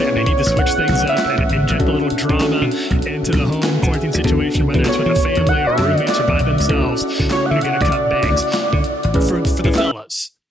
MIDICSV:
0, 0, Header, 1, 6, 480
1, 0, Start_track
1, 0, Key_signature, 3, "major"
1, 0, Tempo, 612245
1, 1407, Time_signature, 4, 2, 24, 8
1, 7773, End_track
2, 0, Start_track
2, 0, Title_t, "Analog synth lead"
2, 0, Program_c, 0, 81
2, 0, Note_on_c, 0, 73, 94
2, 459, Note_on_c, 0, 78, 119
2, 471, Note_off_c, 0, 73, 0
2, 845, Note_off_c, 0, 78, 0
2, 856, Note_on_c, 0, 76, 86
2, 1154, Note_off_c, 0, 76, 0
2, 3826, Note_on_c, 0, 73, 96
2, 4301, Note_on_c, 0, 78, 122
2, 4313, Note_off_c, 0, 73, 0
2, 4440, Note_off_c, 0, 78, 0
2, 4444, Note_on_c, 0, 76, 94
2, 4747, Note_off_c, 0, 76, 0
2, 4776, Note_on_c, 0, 74, 76
2, 5136, Note_off_c, 0, 74, 0
2, 5737, Note_on_c, 0, 73, 94
2, 5847, Note_on_c, 0, 78, 68
2, 5859, Note_off_c, 0, 73, 0
2, 5884, Note_on_c, 0, 76, 101
2, 5895, Note_off_c, 0, 78, 0
2, 5977, Note_on_c, 0, 78, 104
2, 5989, Note_off_c, 0, 76, 0
2, 6123, Note_off_c, 0, 78, 0
2, 6127, Note_on_c, 0, 74, 88
2, 6900, Note_off_c, 0, 74, 0
2, 7663, Note_on_c, 0, 76, 95
2, 7773, Note_off_c, 0, 76, 0
2, 7773, End_track
3, 0, Start_track
3, 0, Title_t, "FM electric piano"
3, 0, Program_c, 1, 5
3, 0, Control_c, 1, 64, 127
3, 0, Note_on_c, 1, 59, 73
3, 0, Note_on_c, 1, 61, 69
3, 0, Note_on_c, 1, 64, 61
3, 0, Note_on_c, 1, 68, 77
3, 0, Note_on_c, 1, 71, 82
3, 865, Note_off_c, 1, 59, 0
3, 868, Note_off_c, 1, 61, 0
3, 869, Note_off_c, 1, 64, 0
3, 870, Note_off_c, 1, 71, 0
3, 1405, Note_on_c, 1, 61, 87
3, 1406, Note_on_c, 1, 62, 85
3, 1409, Note_on_c, 1, 66, 79
3, 1412, Note_on_c, 1, 69, 105
3, 1418, Control_c, 1, 64, 0
3, 1422, Note_off_c, 1, 68, 0
3, 1570, Control_c, 1, 64, 127
3, 1758, Note_off_c, 1, 61, 0
3, 1759, Note_off_c, 1, 62, 0
3, 1760, Note_off_c, 1, 66, 0
3, 1762, Note_off_c, 1, 69, 0
3, 1794, Note_on_c, 1, 61, 89
3, 1796, Note_on_c, 1, 62, 78
3, 1801, Note_on_c, 1, 66, 75
3, 1802, Note_on_c, 1, 69, 90
3, 1874, Note_off_c, 1, 61, 0
3, 1878, Note_off_c, 1, 62, 0
3, 1880, Note_off_c, 1, 66, 0
3, 1881, Note_off_c, 1, 69, 0
3, 1884, Note_on_c, 1, 61, 84
3, 1888, Note_on_c, 1, 62, 74
3, 1892, Note_on_c, 1, 66, 86
3, 1894, Note_on_c, 1, 69, 100
3, 2784, Note_off_c, 1, 61, 0
3, 2786, Note_off_c, 1, 62, 0
3, 2788, Note_off_c, 1, 66, 0
3, 2789, Note_off_c, 1, 69, 0
3, 2849, Note_on_c, 1, 80, 66
3, 2853, Note_on_c, 1, 71, 51
3, 2992, Note_off_c, 1, 80, 0
3, 2995, Note_off_c, 1, 71, 0
3, 3000, Note_on_c, 1, 78, 61
3, 3004, Note_on_c, 1, 69, 58
3, 3083, Note_off_c, 1, 78, 0
3, 3086, Note_off_c, 1, 69, 0
3, 3089, Note_on_c, 1, 76, 74
3, 3093, Note_on_c, 1, 68, 63
3, 3232, Note_off_c, 1, 76, 0
3, 3235, Note_off_c, 1, 68, 0
3, 3239, Note_on_c, 1, 74, 60
3, 3245, Note_on_c, 1, 66, 53
3, 3320, Note_off_c, 1, 66, 0
3, 3323, Note_on_c, 1, 59, 87
3, 3325, Note_on_c, 1, 62, 80
3, 3330, Note_on_c, 1, 66, 81
3, 3331, Note_on_c, 1, 69, 99
3, 3337, Control_c, 1, 64, 0
3, 3455, Control_c, 1, 64, 127
3, 3467, Note_off_c, 1, 74, 0
3, 3677, Note_off_c, 1, 59, 0
3, 3678, Note_off_c, 1, 62, 0
3, 3681, Note_off_c, 1, 66, 0
3, 3681, Note_off_c, 1, 69, 0
3, 3715, Note_on_c, 1, 59, 69
3, 3717, Note_on_c, 1, 62, 67
3, 3721, Note_on_c, 1, 66, 67
3, 3725, Note_on_c, 1, 71, 70
3, 3793, Note_off_c, 1, 59, 0
3, 3795, Note_off_c, 1, 62, 0
3, 3798, Note_off_c, 1, 66, 0
3, 3802, Note_on_c, 1, 59, 70
3, 3803, Note_off_c, 1, 71, 0
3, 3804, Note_on_c, 1, 62, 63
3, 3808, Note_on_c, 1, 66, 66
3, 3811, Note_on_c, 1, 69, 82
3, 4703, Note_off_c, 1, 59, 0
3, 4704, Note_off_c, 1, 62, 0
3, 4706, Note_off_c, 1, 66, 0
3, 4708, Note_off_c, 1, 69, 0
3, 5243, Note_on_c, 1, 61, 88
3, 5246, Note_on_c, 1, 64, 74
3, 5247, Note_on_c, 1, 66, 77
3, 5251, Note_on_c, 1, 69, 100
3, 5257, Control_c, 1, 64, 0
3, 5380, Control_c, 1, 64, 127
3, 5597, Note_off_c, 1, 61, 0
3, 5599, Note_off_c, 1, 64, 0
3, 5599, Note_off_c, 1, 66, 0
3, 5601, Note_off_c, 1, 69, 0
3, 5636, Note_on_c, 1, 61, 68
3, 5639, Note_on_c, 1, 64, 58
3, 5642, Note_on_c, 1, 66, 62
3, 5645, Note_on_c, 1, 69, 75
3, 5716, Note_off_c, 1, 64, 0
3, 5718, Note_off_c, 1, 61, 0
3, 5719, Note_off_c, 1, 66, 0
3, 5723, Note_off_c, 1, 69, 0
3, 5723, Note_on_c, 1, 49, 72
3, 5725, Note_on_c, 1, 64, 65
3, 5729, Note_on_c, 1, 66, 68
3, 5733, Note_on_c, 1, 69, 78
3, 6624, Note_off_c, 1, 49, 0
3, 6625, Note_off_c, 1, 64, 0
3, 6626, Note_off_c, 1, 66, 0
3, 6628, Note_off_c, 1, 69, 0
3, 7163, Note_on_c, 1, 61, 89
3, 7166, Note_on_c, 1, 64, 81
3, 7169, Note_on_c, 1, 68, 83
3, 7173, Note_on_c, 1, 71, 98
3, 7176, Control_c, 1, 64, 0
3, 7304, Control_c, 1, 64, 127
3, 7517, Note_off_c, 1, 61, 0
3, 7519, Note_off_c, 1, 64, 0
3, 7521, Note_off_c, 1, 68, 0
3, 7522, Note_off_c, 1, 71, 0
3, 7555, Note_on_c, 1, 61, 67
3, 7559, Note_on_c, 1, 64, 61
3, 7561, Note_on_c, 1, 68, 68
3, 7565, Note_on_c, 1, 71, 77
3, 7635, Note_off_c, 1, 61, 0
3, 7637, Note_off_c, 1, 64, 0
3, 7641, Note_off_c, 1, 68, 0
3, 7642, Note_off_c, 1, 71, 0
3, 7645, Note_on_c, 1, 61, 75
3, 7647, Note_on_c, 1, 64, 64
3, 7652, Note_on_c, 1, 68, 62
3, 7653, Note_on_c, 1, 71, 79
3, 7773, Note_off_c, 1, 61, 0
3, 7773, Note_off_c, 1, 64, 0
3, 7773, Note_off_c, 1, 68, 0
3, 7773, Note_off_c, 1, 71, 0
3, 7773, End_track
4, 0, Start_track
4, 0, Title_t, "Slap bass"
4, 0, Program_c, 2, 36
4, 125, Note_on_c, 2, 45, 86
4, 191, Note_off_c, 2, 45, 0
4, 363, Note_on_c, 2, 33, 92
4, 429, Note_off_c, 2, 33, 0
4, 693, Note_on_c, 2, 35, 77
4, 808, Note_off_c, 2, 35, 0
4, 1082, Note_on_c, 2, 33, 88
4, 1148, Note_off_c, 2, 33, 0
4, 1175, Note_on_c, 2, 32, 86
4, 1288, Note_off_c, 2, 32, 0
4, 1327, Note_on_c, 2, 33, 85
4, 1392, Note_off_c, 2, 33, 0
4, 1411, Note_on_c, 2, 35, 98
4, 1526, Note_off_c, 2, 35, 0
4, 1801, Note_on_c, 2, 47, 90
4, 1868, Note_off_c, 2, 47, 0
4, 2050, Note_on_c, 2, 47, 91
4, 2113, Note_off_c, 2, 47, 0
4, 2281, Note_on_c, 2, 35, 80
4, 2348, Note_off_c, 2, 35, 0
4, 2613, Note_on_c, 2, 35, 84
4, 2727, Note_off_c, 2, 35, 0
4, 3001, Note_on_c, 2, 47, 95
4, 3068, Note_off_c, 2, 47, 0
4, 3248, Note_on_c, 2, 38, 75
4, 3313, Note_off_c, 2, 38, 0
4, 3330, Note_on_c, 2, 40, 100
4, 3446, Note_off_c, 2, 40, 0
4, 3721, Note_on_c, 2, 52, 90
4, 3788, Note_off_c, 2, 52, 0
4, 3965, Note_on_c, 2, 52, 90
4, 4031, Note_off_c, 2, 52, 0
4, 4208, Note_on_c, 2, 40, 86
4, 4273, Note_off_c, 2, 40, 0
4, 4534, Note_on_c, 2, 42, 77
4, 4648, Note_off_c, 2, 42, 0
4, 4923, Note_on_c, 2, 40, 75
4, 4989, Note_off_c, 2, 40, 0
4, 5015, Note_on_c, 2, 35, 81
4, 5129, Note_off_c, 2, 35, 0
4, 5169, Note_on_c, 2, 37, 73
4, 5233, Note_off_c, 2, 37, 0
4, 5250, Note_on_c, 2, 38, 98
4, 5366, Note_off_c, 2, 38, 0
4, 5642, Note_on_c, 2, 50, 90
4, 5709, Note_off_c, 2, 50, 0
4, 5887, Note_on_c, 2, 50, 84
4, 5951, Note_off_c, 2, 50, 0
4, 6124, Note_on_c, 2, 38, 88
4, 6190, Note_off_c, 2, 38, 0
4, 6454, Note_on_c, 2, 38, 86
4, 6568, Note_off_c, 2, 38, 0
4, 6844, Note_on_c, 2, 50, 89
4, 6910, Note_off_c, 2, 50, 0
4, 7089, Note_on_c, 2, 32, 82
4, 7153, Note_off_c, 2, 32, 0
4, 7172, Note_on_c, 2, 33, 100
4, 7287, Note_off_c, 2, 33, 0
4, 7560, Note_on_c, 2, 45, 95
4, 7628, Note_off_c, 2, 45, 0
4, 7773, End_track
5, 0, Start_track
5, 0, Title_t, "Muted slap bass strokes"
5, 608, Note_on_c, 9, 29, 50
5, 686, Note_off_c, 9, 29, 0
5, 1655, Note_on_c, 9, 29, 46
5, 1733, Note_off_c, 9, 29, 0
5, 1894, Note_on_c, 9, 29, 49
5, 1972, Note_off_c, 9, 29, 0
5, 2529, Note_on_c, 9, 29, 48
5, 2607, Note_off_c, 9, 29, 0
5, 3568, Note_on_c, 9, 29, 46
5, 3647, Note_off_c, 9, 29, 0
5, 3815, Note_on_c, 9, 29, 47
5, 3894, Note_off_c, 9, 29, 0
5, 4446, Note_on_c, 9, 29, 50
5, 4524, Note_off_c, 9, 29, 0
5, 5496, Note_on_c, 9, 29, 47
5, 5574, Note_off_c, 9, 29, 0
5, 5738, Note_on_c, 9, 29, 51
5, 5816, Note_off_c, 9, 29, 0
5, 6366, Note_on_c, 9, 29, 50
5, 6444, Note_off_c, 9, 29, 0
5, 7410, Note_on_c, 9, 29, 45
5, 7488, Note_off_c, 9, 29, 0
5, 7658, Note_on_c, 9, 29, 47
5, 7737, Note_off_c, 9, 29, 0
5, 7773, End_track
6, 0, Start_track
6, 0, Title_t, "Drums"
6, 207, Note_on_c, 9, 36, 97
6, 207, Note_on_c, 9, 42, 70
6, 285, Note_off_c, 9, 42, 0
6, 286, Note_off_c, 9, 36, 0
6, 362, Note_on_c, 9, 42, 57
6, 440, Note_off_c, 9, 42, 0
6, 447, Note_on_c, 9, 36, 90
6, 447, Note_on_c, 9, 42, 75
6, 525, Note_off_c, 9, 36, 0
6, 525, Note_off_c, 9, 42, 0
6, 689, Note_on_c, 9, 42, 76
6, 690, Note_on_c, 9, 38, 64
6, 767, Note_off_c, 9, 42, 0
6, 768, Note_off_c, 9, 38, 0
6, 843, Note_on_c, 9, 42, 47
6, 921, Note_off_c, 9, 42, 0
6, 924, Note_on_c, 9, 39, 84
6, 927, Note_on_c, 9, 38, 117
6, 928, Note_on_c, 9, 42, 71
6, 1002, Note_off_c, 9, 39, 0
6, 1005, Note_off_c, 9, 38, 0
6, 1006, Note_off_c, 9, 42, 0
6, 1081, Note_on_c, 9, 36, 85
6, 1159, Note_off_c, 9, 36, 0
6, 1172, Note_on_c, 9, 42, 71
6, 1250, Note_off_c, 9, 42, 0
6, 1321, Note_on_c, 9, 42, 50
6, 1400, Note_off_c, 9, 42, 0
6, 1409, Note_on_c, 9, 36, 113
6, 1410, Note_on_c, 9, 42, 72
6, 1487, Note_off_c, 9, 36, 0
6, 1488, Note_off_c, 9, 42, 0
6, 1649, Note_on_c, 9, 42, 70
6, 1728, Note_off_c, 9, 42, 0
6, 1799, Note_on_c, 9, 36, 91
6, 1801, Note_on_c, 9, 42, 45
6, 1877, Note_off_c, 9, 36, 0
6, 1880, Note_off_c, 9, 42, 0
6, 1885, Note_on_c, 9, 39, 85
6, 1888, Note_on_c, 9, 38, 100
6, 1890, Note_on_c, 9, 42, 68
6, 1963, Note_off_c, 9, 39, 0
6, 1966, Note_off_c, 9, 38, 0
6, 1968, Note_off_c, 9, 42, 0
6, 2128, Note_on_c, 9, 42, 71
6, 2206, Note_off_c, 9, 42, 0
6, 2278, Note_on_c, 9, 36, 96
6, 2281, Note_on_c, 9, 42, 60
6, 2356, Note_off_c, 9, 36, 0
6, 2359, Note_off_c, 9, 42, 0
6, 2370, Note_on_c, 9, 42, 76
6, 2448, Note_off_c, 9, 42, 0
6, 2608, Note_on_c, 9, 42, 82
6, 2609, Note_on_c, 9, 36, 88
6, 2610, Note_on_c, 9, 38, 59
6, 2686, Note_off_c, 9, 42, 0
6, 2687, Note_off_c, 9, 36, 0
6, 2688, Note_off_c, 9, 38, 0
6, 2763, Note_on_c, 9, 42, 52
6, 2841, Note_off_c, 9, 42, 0
6, 2844, Note_on_c, 9, 39, 86
6, 2847, Note_on_c, 9, 38, 114
6, 2849, Note_on_c, 9, 42, 71
6, 2923, Note_off_c, 9, 39, 0
6, 2926, Note_off_c, 9, 38, 0
6, 2927, Note_off_c, 9, 42, 0
6, 2999, Note_on_c, 9, 36, 95
6, 3077, Note_off_c, 9, 36, 0
6, 3086, Note_on_c, 9, 42, 75
6, 3165, Note_off_c, 9, 42, 0
6, 3239, Note_on_c, 9, 42, 52
6, 3317, Note_off_c, 9, 42, 0
6, 3325, Note_on_c, 9, 42, 67
6, 3327, Note_on_c, 9, 36, 117
6, 3404, Note_off_c, 9, 42, 0
6, 3406, Note_off_c, 9, 36, 0
6, 3567, Note_on_c, 9, 36, 89
6, 3567, Note_on_c, 9, 42, 79
6, 3645, Note_off_c, 9, 36, 0
6, 3646, Note_off_c, 9, 42, 0
6, 3718, Note_on_c, 9, 36, 91
6, 3720, Note_on_c, 9, 42, 45
6, 3796, Note_off_c, 9, 36, 0
6, 3799, Note_off_c, 9, 42, 0
6, 3804, Note_on_c, 9, 39, 85
6, 3807, Note_on_c, 9, 38, 106
6, 3809, Note_on_c, 9, 42, 72
6, 3882, Note_off_c, 9, 39, 0
6, 3885, Note_off_c, 9, 38, 0
6, 3887, Note_off_c, 9, 42, 0
6, 4046, Note_on_c, 9, 36, 90
6, 4046, Note_on_c, 9, 42, 69
6, 4124, Note_off_c, 9, 42, 0
6, 4125, Note_off_c, 9, 36, 0
6, 4198, Note_on_c, 9, 42, 58
6, 4276, Note_off_c, 9, 42, 0
6, 4286, Note_on_c, 9, 36, 89
6, 4287, Note_on_c, 9, 42, 80
6, 4365, Note_off_c, 9, 36, 0
6, 4366, Note_off_c, 9, 42, 0
6, 4529, Note_on_c, 9, 42, 73
6, 4530, Note_on_c, 9, 38, 60
6, 4607, Note_off_c, 9, 42, 0
6, 4609, Note_off_c, 9, 38, 0
6, 4685, Note_on_c, 9, 42, 49
6, 4763, Note_off_c, 9, 42, 0
6, 4767, Note_on_c, 9, 39, 87
6, 4770, Note_on_c, 9, 38, 111
6, 4771, Note_on_c, 9, 42, 75
6, 4845, Note_off_c, 9, 39, 0
6, 4848, Note_off_c, 9, 38, 0
6, 4850, Note_off_c, 9, 42, 0
6, 4921, Note_on_c, 9, 36, 89
6, 5000, Note_off_c, 9, 36, 0
6, 5012, Note_on_c, 9, 42, 74
6, 5090, Note_off_c, 9, 42, 0
6, 5161, Note_on_c, 9, 42, 52
6, 5240, Note_off_c, 9, 42, 0
6, 5248, Note_on_c, 9, 42, 72
6, 5249, Note_on_c, 9, 36, 121
6, 5327, Note_off_c, 9, 36, 0
6, 5327, Note_off_c, 9, 42, 0
6, 5491, Note_on_c, 9, 42, 75
6, 5570, Note_off_c, 9, 42, 0
6, 5640, Note_on_c, 9, 36, 82
6, 5642, Note_on_c, 9, 42, 45
6, 5718, Note_off_c, 9, 36, 0
6, 5720, Note_off_c, 9, 42, 0
6, 5726, Note_on_c, 9, 39, 84
6, 5729, Note_on_c, 9, 38, 100
6, 5731, Note_on_c, 9, 42, 70
6, 5804, Note_off_c, 9, 39, 0
6, 5807, Note_off_c, 9, 38, 0
6, 5809, Note_off_c, 9, 42, 0
6, 5969, Note_on_c, 9, 42, 70
6, 6048, Note_off_c, 9, 42, 0
6, 6120, Note_on_c, 9, 36, 92
6, 6124, Note_on_c, 9, 42, 56
6, 6199, Note_off_c, 9, 36, 0
6, 6203, Note_off_c, 9, 42, 0
6, 6210, Note_on_c, 9, 42, 77
6, 6289, Note_off_c, 9, 42, 0
6, 6450, Note_on_c, 9, 42, 78
6, 6451, Note_on_c, 9, 36, 82
6, 6451, Note_on_c, 9, 38, 61
6, 6528, Note_off_c, 9, 42, 0
6, 6529, Note_off_c, 9, 36, 0
6, 6530, Note_off_c, 9, 38, 0
6, 6604, Note_on_c, 9, 42, 51
6, 6682, Note_off_c, 9, 42, 0
6, 6688, Note_on_c, 9, 39, 91
6, 6691, Note_on_c, 9, 38, 114
6, 6693, Note_on_c, 9, 42, 76
6, 6767, Note_off_c, 9, 39, 0
6, 6770, Note_off_c, 9, 38, 0
6, 6771, Note_off_c, 9, 42, 0
6, 6842, Note_on_c, 9, 36, 89
6, 6920, Note_off_c, 9, 36, 0
6, 6931, Note_on_c, 9, 42, 77
6, 7010, Note_off_c, 9, 42, 0
6, 7082, Note_on_c, 9, 42, 54
6, 7161, Note_off_c, 9, 42, 0
6, 7166, Note_on_c, 9, 42, 72
6, 7169, Note_on_c, 9, 36, 113
6, 7245, Note_off_c, 9, 42, 0
6, 7247, Note_off_c, 9, 36, 0
6, 7408, Note_on_c, 9, 36, 85
6, 7408, Note_on_c, 9, 42, 67
6, 7486, Note_off_c, 9, 42, 0
6, 7487, Note_off_c, 9, 36, 0
6, 7558, Note_on_c, 9, 36, 91
6, 7559, Note_on_c, 9, 42, 44
6, 7637, Note_off_c, 9, 36, 0
6, 7637, Note_off_c, 9, 42, 0
6, 7642, Note_on_c, 9, 39, 82
6, 7645, Note_on_c, 9, 38, 112
6, 7647, Note_on_c, 9, 42, 65
6, 7720, Note_off_c, 9, 39, 0
6, 7723, Note_off_c, 9, 38, 0
6, 7725, Note_off_c, 9, 42, 0
6, 7773, End_track
0, 0, End_of_file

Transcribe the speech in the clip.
and they need to switch things up and inject a little drama into the home quarantine situation, whether it's with a family or roommates or by themselves. They're going to cut bangs for for the fellas.